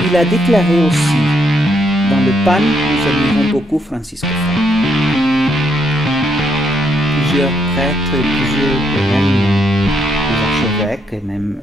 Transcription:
0.01 distorted electric guitar F2 F3
0.92 distorted electric guitar D2 D3
1.66 distorted electric guitar G2 G3
2.57 distorted electric guitar D2 D3
3.32 distorted electric guitar G#2 G#3
3.49 muted distorted electric guitar stroke
4.23 distorted electric guitar F2 F3
4.57 distorted electric guitar A2 A3
4.84 distorted electric guitar D2 D3
5.14 distorted electric guitar C3 C4
5.48 distorted electric guitar D2 D3
6.06 distorted electric guitar C3 C4
6.22 distorted electric guitar D2 D3
6.39 distorted electric guitar D2 D3
7.30 distorted electric guitar F2 F3
8.22 distorted electric guitar D2 D3
8.96 distorted electric guitar G2 G3
9.88 distorted electric guitar D2 D3
10.63 distorted electric guitar G#2 G#3
10.80 muted distorted electric guitar stroke

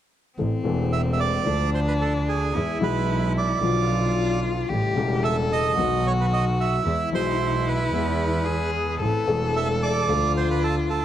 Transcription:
0.38 grand piano A1 A2 E3 A3 C4 A4, double bass A1, cello C4
0.63 grand piano E1 E2 E3 A3 C4, double bass E1
0.67 grand piano A4
0.93 bandoneon E5
1.13 bandoneon E5
1.20 bandoneon D5
1.43 grand piano D2 D3 F3 A3 D4, double bass D2, cello D4
1.48 grand piano A4
1.74 bandoneon C5
1.88 bandoneon B4
2.01 bandoneon A4
2.29 bandoneon G#4
2.54 grand piano E2 E3 G#3 B3 G#4, double bass E2, cello E4
2.79 grand piano B1 B2 E3 G#3 B3 G#4, double bass B1
2.83 bandoneon B4
3.38 bandoneon D5
3.61 grand piano B1 B2 D3 F3 B3 F4, double bass B1, cello F4
4.69 grand piano A1 A2 C#3 G3 A3 E4, double bass A1, cello G4
4.95 double bass E1, grand piano E1 E2 C#3 G3 A3
4.99 grand piano E4
5.23 cello A4, bandoneon E5
5.52 bandoneon D#5
5.76 grand piano B1 B2 D#3 F#3 B3 F#4, double bass B1, cello F#4
6.07 bandoneon C#5
6.21 bandoneon B4
6.33 bandoneon D#5
6.60 bandoneon E5
6.85 grand piano E2 E3 G#3 B3 G#4, double bass E2, cello E4
7.11 double bass B1, grand piano B1 B2 E3 G#3 G#4, bandoneon C5
7.67 bandoneon B4
7.93 double bass E2, grand piano E2 E3 G#3 B3 G#4
8.45 cello G#4
9.01 double bass A1, grand piano A1 A2 E3 A3 C4 A4, cello A4
9.26 grand piano E1 E2 E3 A3 C4, double bass E1
9.30 grand piano A4
9.57 bandoneon E5
9.83 bandoneon D5
10.07 double bass D2, grand piano D2 D3 F3 A3 D4 A4, cello F4
10.37 bandoneon C5
10.51 bandoneon B4
10.64 bandoneon A4
10.90 bandoneon A4

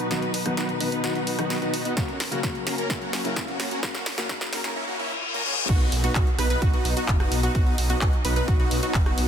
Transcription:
Already playing: string section B2 F#3 D#4 B4, riser
0.10 grand piano D#3 F#3 B3 F#4, supersaw synth B3 D#4 F#4, snare, closed hi-hat
0.22 closed hi-hat
0.34 open hi-hat
0.45 grand piano D#3 F#3 B3 F#4, supersaw synth B3 D#4 F#4, cross-stick, closed hi-hat
0.57 supersaw synth B3 D#4 F#4, snare, closed hi-hat
0.69 closed hi-hat
0.80 grand piano D#3 F#3 B3 F#4, supersaw synth B3 D#4 B4, open hi-hat
0.92 supersaw synth B3 D#4 B4, closed hi-hat
1.03 grand piano D#3 F#3 B3 F#4, supersaw synth B3 D#4 F#4, snare, closed hi-hat
1.15 supersaw synth B3 D#4 F#4, closed hi-hat
1.27 open hi-hat
1.38 grand piano D#3 F#3 B3 D#4, supersaw synth B3 D#4 F#4, cross-stick, closed hi-hat
1.50 snare, open hi-hat
1.61 grand piano D#3 F#3 B3 F#4, supersaw synth B3 D#4 F#4, closed hi-hat
1.74 open hi-hat
1.85 supersaw synth B3 D#4 F#4, closed hi-hat
1.96 string section F#2 F#3 C#4 A#4, grand piano C#3 F#3 A#3 F#4, supersaw synth A#3 C#4 F#4, kick, snare, closed hi-hat
2.09 closed hi-hat
2.20 snare, open hi-hat
2.31 grand piano C#3 F#3 A#3 F#4, supersaw synth A#3 C#4 F#4, closed hi-hat
2.43 supersaw synth A#3 C#4 F#4, kick, snare, closed hi-hat
2.55 closed hi-hat
2.66 grand piano C#3 F#3 A#3 F#4, supersaw synth A#3 C#4 A#4, snare, open hi-hat
2.78 supersaw synth A#3 C#4 A#4, closed hi-hat
2.89 grand piano C#3 F#3 A#3 F#4, supersaw synth A#3 C#4 E4, kick, snare, closed hi-hat
3.02 supersaw synth A#3 C#4 F#4, closed hi-hat
3.13 snare, open hi-hat
3.24 grand piano C#3 F#3 A#3 E4, supersaw synth A#3 C#4 F#4, closed hi-hat
3.36 kick, snare, closed hi-hat
3.47 grand piano C#3 F#3 A#3 F#4, supersaw synth A#3 C#4 F#4, closed hi-hat
3.60 snare, open hi-hat
3.71 supersaw synth A#3 C#4 F#4, closed hi-hat
3.82 grand piano C#3 F#3 A#3 F#4, supersaw synth A#3, kick, snare, closed hi-hat
3.95 snare, closed hi-hat
4.06 snare, open hi-hat
4.17 grand piano C#3 F#3 A#3 F#4, supersaw synth A#3 C#4 F#4, snare, closed hi-hat
4.29 supersaw synth C#4 F#4, kick, snare, closed hi-hat
4.41 snare, closed hi-hat
4.52 grand piano C#3 F#3 A#3 F#4, supersaw synth A#3 C#4 A#4, snare, open hi-hat
4.64 supersaw synth A#3 C#4 A#4, snare, closed hi-hat
4.76 supersaw synth A#3 C#4 E4, reverse cymbal
4.88 supersaw synth A#3 C#4 F#4
4.99 supersaw synth A#3 C#4 E4
5.34 supersaw synth A#3 C#4 A#4
5.46 supersaw synth A#3 C#4 G#4
5.57 supersaw synth A#3 C#4 G#4
5.69 detuned saw bass B1, string section F#3 B3 D#4, supersaw synth B3 D#4 F#4, synth pluck F#4, kick, closed hi-hat, crash
5.81 closed hi-hat
5.92 detuned saw bass B1, open hi-hat
6.04 supersaw synth B3 D#4 F#4, synth pluck F#4, closed hi-hat
6.15 detuned saw bass B1, supersaw synth B3 F#4, synth pluck F#4, kick, clap, closed hi-hat
6.27 closed hi-hat
6.39 detuned saw bass B1, supersaw synth B3 D#4 B4, synth pluck B4, cross-stick, open hi-hat
6.50 supersaw synth B3 D#4 B4, synth pluck B4, closed hi-hat
6.62 detuned saw bass B1, supersaw synth B3 D#4, synth pluck F#4, kick, closed hi-hat
6.74 supersaw synth B3 D#4 F#4, synth pluck F#4, closed hi-hat
6.85 detuned saw bass B1, open hi-hat
6.97 supersaw synth B3 D#4 F#4, synth pluck F#4, closed hi-hat
7.08 detuned saw bass F#1, kick, clap, closed hi-hat
7.20 supersaw synth B3 D#4 F#4, synth pluck F#4, cross-stick, closed hi-hat
7.32 detuned saw bass B1, open hi-hat
7.43 supersaw synth B3 D#4 F#4, synth pluck F#4, closed hi-hat
7.55 detuned saw bass B1, supersaw synth B3 D#4 F#4, string section C#4, synth pluck F#4, kick, closed hi-hat
7.67 closed hi-hat
7.78 detuned saw bass B1, open hi-hat
7.90 supersaw synth B3 D#4 F#4, synth pluck F#4, closed hi-hat
8.01 detuned saw bass B1, synth pluck F#4, kick, clap, closed hi-hat
8.13 closed hi-hat
8.25 detuned saw bass B1, supersaw synth B3 D#4 B4, synth pluck B4, open hi-hat
8.36 supersaw synth B3 D#4 B4, synth pluck B4, closed hi-hat
8.48 detuned saw bass B1, supersaw synth B3 D#4 F#4, synth pluck F#4, kick, closed hi-hat
8.60 supersaw synth B3 D#4 F#4, synth pluck F#4, closed hi-hat
8.71 detuned saw bass B1, open hi-hat
8.83 supersaw synth B3 D#4 F#4, synth pluck F#4, closed hi-hat
8.94 detuned saw bass F#1, kick, clap, open hi-hat
9.06 supersaw synth B3 D#4 F#4, synth pluck F#4, cross-stick, closed hi-hat
9.18 detuned saw bass B1, open hi-hat

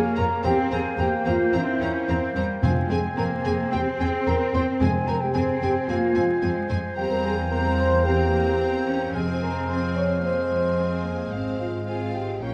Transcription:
Already playing: cello section A#3, bassoon A#3, clarinet C#5, oboe F5, flute G#5
0.16 double bass section F2, viola section F4, french horn section A#4, violin section C#5 A#5, flute A#5
0.43 double bass section E2, viola section C4, cello section C4, french horn section G4, violin section C5 A#5, clarinet C5, oboe G5, flute G5
0.70 double bass section E2, viola section C4, french horn section G#4, violin section C5 A#5, flute G#5
0.98 double bass section E2, cello section A#3, viola section C4, french horn section G4, violin section C5 A#5, flute G5
1.25 double bass section E2, viola section C4, french horn section F4, violin section C5 A#5, flute F5
1.52 double bass section E2, viola section C4, cello section C4, french horn section E4, violin section C5 A#5, flute E5
1.60 french horn section C#4
1.68 french horn section E4
1.80 double bass section E2, viola section C4, cello section C#4, violin section C5 A#5
2.08 double bass section E2, viola section C4, cello section C4, violin section C5 A#5
2.34 double bass section E2, cello section G3, viola section C4, violin section C5 A#5
2.62 timpani F2, double bass section F2, cello section G#3, viola section C4, bassoon C4, french horn section F4, violin section C5 G#5, flute F5, oboe G#5
2.89 double bass section F2, viola section C4, french horn section G#4, violin section C5 G#5, flute G#5
3.17 double bass section F2, cello section A#3, viola section C4, french horn section A#4, violin section C5 G#5, flute A#5
3.44 double bass section F2, viola section C4, french horn section G#4, violin section C5 G#5, flute G#5
3.71 double bass section E2, viola section C4, cello section C4, french horn section G4, violin section C5 G5, flute G5, oboe G5
3.98 double bass section E2, viola section C4, french horn section G#4, violin section C5 G5, flute G#5
4.26 double bass section E2, viola section C4, french horn section A#4, violin section C5 G5, flute A#5
4.53 double bass section E2, viola section C4, violin section C5 G5, french horn section C5, flute C6
4.80 timpani F2, double bass section F2, cello section G#3, viola section C4, french horn section G#4, violin section C5 G#5, clarinet C5, flute G#5, oboe G#5
5.07 double bass section F2, viola section C4, french horn section A#4, violin section C5 G#5, flute A#5
5.20 french horn section G4, flute G5
5.34 double bass section F2, viola section C4, cello section C4, french horn section G#4, violin section C5 G#5, flute G#5
5.61 double bass section F2, viola section C4, french horn section G4, violin section C5 G#5, flute G5
5.88 double bass section F2, cello section A#3, viola section C4, french horn section F4, violin section C5 G#5, flute F5
6.15 double bass section F2, cello section G#3, viola section C4, violin section C5 G#5
6.42 double bass section F2, viola section C4, violin section C5 G#5
6.69 double bass section F2, viola section C4, violin section C5 G#5
6.96 double bass section E2, cello section G3, bassoon A#3, viola section C4, french horn section G4, violin section C5 A#5, flute G5, oboe G5
7.10 french horn section A#4, flute A#5
7.24 french horn section G#4, flute G#5
7.50 cello section G3, viola section C4, french horn section A#4, violin section C5 A#5, flute A#5
7.77 french horn section C5, flute C6
8.05 viola section C4, cello section C4, french horn section G4, violin section C5 A#5, flute G5
8.33 cello section A#3
8.60 cello section C4
8.87 cello section C#4
9.14 timpani F2, double bass section F2, bassoon G#3, cello section C4, viola section C4, french horn section G#4, clarinet C5, violin section C5 G#5, oboe F5, flute G#5
9.41 french horn section A#4, flute A#5
9.67 viola section C4, french horn section C5, violin section C5 G#5, flute C6
9.95 french horn section C#5, flute C#6
10.23 cello section A#3, viola section C4, french horn section C5, violin section C5 G#5, flute C6
10.50 cello section G#3
10.77 cello section C4
11.05 cello section A#3
11.31 double bass section G#1, cello section G#3, viola section C4, french horn section C4, flute C5, violin section C5 F5
11.60 french horn section F4, flute F5
11.87 viola section C4, cello section F4, french horn section G#4, violin section C5 F5, flute G#5
12.14 french horn section G4, flute G5
12.42 double bass section A#1, viola section A#3, bassoon A#3, cello section C#4, french horn section F4, clarinet C#5, violin section C#5 G5, flute F5, oboe G5

